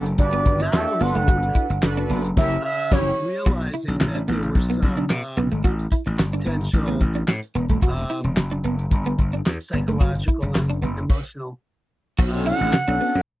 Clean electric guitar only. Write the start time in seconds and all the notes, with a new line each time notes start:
0.33 B3
0.46 muted clean electric guitar stroke
0.60 D4
0.73 muted clean electric guitar stroke
1.01 B3
1.15 A3
1.28 F#4
1.55 E4
1.70 muted clean electric guitar stroke
1.83 muted clean electric guitar stroke
1.97 D4
2.10 B3
3.46 F#4
3.74 E4
3.88 muted clean electric guitar stroke
4.01 muted clean electric guitar stroke
4.15 D4
4.28 B3
4.70 B3
4.83 muted clean electric guitar stroke
4.97 D4
5.10 muted clean electric guitar stroke
5.37 B3
5.52 A3
5.64 F#4
5.92 E4
6.06 muted clean electric guitar stroke
6.19 muted clean electric guitar stroke
6.33 D4
6.46 B3
6.88 B3
7.01 muted clean electric guitar stroke
7.15 D4
7.28 muted clean electric guitar stroke
7.55 B3
7.70 A3
7.83 F#4
8.10 E4
8.25 muted clean electric guitar stroke
8.37 muted clean electric guitar stroke
8.51 D4
8.64 B3
9.06 B3
9.19 muted clean electric guitar stroke
9.33 D4
9.46 muted clean electric guitar stroke
9.73 B3
9.88 A3
10.01 F#4
10.28 E4
10.42 muted clean electric guitar stroke
10.55 muted clean electric guitar stroke
10.70 D4
10.82 B3
12.19 F#4
12.46 E4
12.61 muted clean electric guitar stroke
12.73 muted clean electric guitar stroke
12.88 D4
13.01 B3